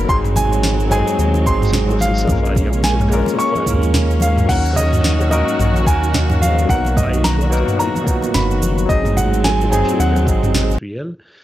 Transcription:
Already playing: F#3 B3 D#4 A#4
0.05 F#3 G#3 C4
0.09 G#1 F#3 G#3 C4 D#4 G#4 C6, kick, cabasa
0.24 mid tom, cabasa
0.36 G#5, muted conga, low conga, cabasa
0.53 cabasa
0.63 snare, high conga, cabasa
0.80 cabasa
0.89 F#3 G#3 C4 D#4 G#4 G#5, mid tom, muted conga, cabasa
1.08 cabasa
1.19 D#2, cabasa
1.34 muted conga, high conga, cabasa
1.43 G#1 F#3 G#3 C4, kick
1.47 D#4 G#4 C6, cabasa
1.62 mid tom, cabasa
1.73 snare, low conga, cabasa
1.89 muted conga, cabasa
2.00 F5, high conga, cabasa
2.18 cabasa
2.25 A#1 G#3 A#3 C#4, kick, mid tom, muted conga
2.29 F4 A#4, cabasa
2.45 cabasa
2.55 kick, low conga, cabasa
2.73 cabasa
2.83 G#5, snare, muted conga, high conga, cabasa
3.00 mid tom, cabasa
3.10 G#3 A#3 C#4 F4 A#4, cabasa
3.26 muted conga, cabasa
3.39 C#6, cabasa
3.55 high conga, cabasa
3.63 D#2 G#3 A#3 C#4, kick, mid tom
3.67 F4 A#4, cabasa
3.82 muted conga, cabasa
3.94 snare, low conga, cabasa
4.11 cabasa
4.20 F5, muted conga, high conga, cabasa
4.38 mid tom, cabasa
4.45 F#3 A#3 C#4 F#5, kick
4.49 D#2 D#3 D#4 F#4 A#4, crash, cabasa
4.66 cabasa
4.76 D#5, low conga, cabasa
4.93 mid tom, muted conga, cabasa
5.04 snare, high conga, cabasa
5.21 cabasa
5.29 F#3 A#3 C#4 D#4 A#4 D#5, muted conga, cabasa
5.48 cabasa
5.59 A#1, mid tom, cabasa
5.74 high conga, cabasa
5.83 D#2 F#3 A#3 C#4, kick, muted conga
5.87 D#4 A#4 G#5, cabasa
6.04 cabasa
6.14 snare, low conga, cabasa
6.30 mid tom, muted conga, cabasa
6.42 F5, high conga, cabasa
6.59 cabasa
6.65 B1 F#3 A#3 B3 F#4, kick
6.70 D#4 A#4 F#5, cabasa
6.85 muted conga, cabasa
6.97 D#5, kick, mid tom, low conga, cabasa
7.14 cabasa
7.24 A#5, snare, muted conga, high conga, cabasa
7.41 cabasa
7.50 F#3 A#3 B3 D#4 A#4, cabasa
7.68 mid tom, cabasa
7.79 A#5, muted conga, cabasa
7.95 high conga, cabasa
8.03 F#3 A#3 B3, kick
8.07 D#4 F#4, cabasa
8.22 muted conga, cabasa
8.34 F#1 B5, snare, mid tom, low conga, cabasa
8.51 cabasa
8.62 high conga, cabasa
8.78 muted conga, cabasa
8.86 G#1 F#3 G#3 C4 D#5, kick
8.90 D#4 G#4, cabasa
9.05 mid tom, cabasa
9.17 F#5, muted conga, low conga, cabasa
9.34 cabasa
9.44 G#5, snare, high conga, cabasa
9.61 cabasa
9.70 F#3 G#3 C4 D#4 G#4 G#5, mid tom, muted conga, cabasa
9.89 cabasa
9.99 D#2 F#5, cabasa
10.16 muted conga, high conga, cabasa
10.23 G#1 F#3 G#3 C4, kick
10.28 D#4 G#4, cabasa
10.43 mid tom, cabasa
10.54 snare, low conga, cabasa
10.70 muted conga, cabasa

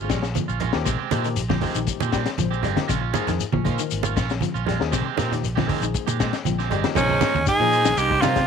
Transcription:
Already playing: F3 A#3 D#4 G#4
0.09 A#1 G3 G#3 C#4, kick, snare, closed hi-hat, shekere
0.23 snare, shekere
0.35 F3, closed hi-hat, high conga, shekere
0.48 A#1 C#4 F4, shekere
0.60 G#3 C#4 F4, muted clean electric guitar stroke, closed hi-hat, low conga
0.73 D#2 F3 A#3 D#4 G4, snare
0.85 A#1 C3 D#3 G#3 C4 G4, kick, closed hi-hat, shekere
0.99 G#3 C4 G4, muted fingered electric bass stroke
1.11 A#2 D#3 F3 G#3 A#3 C4 D#4 G4, closed hi-hat, high conga, shekere
1.24 D#3, closed hi-hat, shekere
1.36 A#1, closed hi-hat, high conga, shekere
1.49 F3 G#3 G4, kick, snare, high conga
1.61 D#3 F3 G#3 A#3 C4 D#4 G4, kick, open hi-hat, low conga, shekere
1.75 A#1 D#3, closed hi-hat, shekere
1.87 kick, closed hi-hat, high conga, shekere
2.00 A#2 G#3 C4 G4, high conga, shekere
2.12 D#3 G3 G#3 C4 G4, kick, snare, closed hi-hat, shekere
2.26 muted fingered electric bass stroke, snare, closed hi-hat, shekere
2.38 A#1 F3 C5, closed hi-hat, high conga, shekere
2.51 G#3 C4 G4, shekere
2.62 G1 D#3 G3 G#3 C4 G4 F5, closed hi-hat, low conga
2.75 F3 A#3 D#4 G4, muted fingered electric bass stroke, snare, closed hi-hat, high conga
2.88 A#1 C#3 G#3 C#4 F4, kick, snare, closed hi-hat, high conga, shekere
3.00 C#4 F4
3.13 F3 G#3 A#3 C#4 D#4 F4 G#4, closed hi-hat, high conga, shekere
3.27 F2 D#3, snare, closed hi-hat, low conga, shekere
3.39 muted fingered electric bass stroke, closed hi-hat, high conga, shekere
3.53 A#2 F3 C#4, muted clean electric guitar stroke, kick, high conga
3.64 F3 G#3 A#3 C#4 D#4 F4 A#4, kick, closed hi-hat, high conga, low conga, shekere
3.79 D#3, closed hi-hat, shekere
3.90 G#1, closed hi-hat, high conga, shekere
4.03 C#4 F4, high conga, shekere
4.15 A#1 C#4 F4, muted clean electric guitar stroke, kick, snare, closed hi-hat, shekere
4.30 snare, shekere
4.41 F3, closed hi-hat, high conga, shekere
4.54 A#1 C#4 F4, shekere
4.66 G3 G#3 F4, muted clean electric guitar stroke, snare, closed hi-hat, low conga
4.79 D#2 F3 A#3 D#4 G#4, snare
4.91 A#1 C3 D#3 G#3 C4 G4, kick, snare, closed hi-hat, high conga, shekere
5.05 G#3 C4 G4
5.16 A#2 D#3 F3 G#3 A#3 C4 D#4 G4, snare, closed hi-hat, high conga, shekere
5.31 D#3, snare, closed hi-hat, low conga, shekere
5.43 A#1, closed hi-hat, high conga, shekere
5.55 F3 G#3 C4 G4, kick, snare, high conga
5.66 D#3 F3 G#3 A#3 C4 D#4 G4 G#4, kick, open hi-hat, high conga, low conga, shekere
5.81 A#1 D#3, closed hi-hat, shekere
5.94 kick, closed hi-hat, high conga, shekere
6.07 A#2 G#3 G4, muted clean electric guitar stroke, high conga, shekere
6.19 D#3 G#3 C4 G4, kick, snare, closed hi-hat, shekere
6.33 muted fingered electric bass stroke, snare, closed hi-hat, shekere
6.44 A#1 F3 G5, closed hi-hat, high conga, shekere
6.59 G#3 C4 G4, snare, shekere
6.70 G1 D#3 G3 G#3 C4 G4 D#5, closed hi-hat, low conga
6.84 F3 A#3 D#4 G4, muted fingered electric bass stroke, snare, closed hi-hat, high conga
6.95 A#1 C3 F3 G#3 A#3 C#4 D#4 G#4 C5, kick, crash, low conga, shekere
7.09 D#4 G#4 C5, high conga
7.21 C#4 D#4 G#4 C5, snare, closed hi-hat, high conga, shekere
7.35 D#2, muted clean electric guitar stroke, high conga, shekere
7.45 D#4 G#4, muted fingered electric bass stroke, kick, snare, closed hi-hat, shekere
7.60 A#2 F3 A#3 D#4 G#4, muted clean electric guitar stroke
7.72 C#4 D#4 G#4 C5, closed hi-hat, shekere
7.85 A#1 D#3, snare, closed hi-hat, shekere
7.96 C2 A#3 D#4 G4 C5, closed hi-hat, shekere
8.11 D#4 G4 C5, kick
8.21 C3 F3 G3 A#3 C4 D#4 F4 G4 C5, snare, closed hi-hat, high conga, shekere
8.36 kick, snare, closed hi-hat, shekere

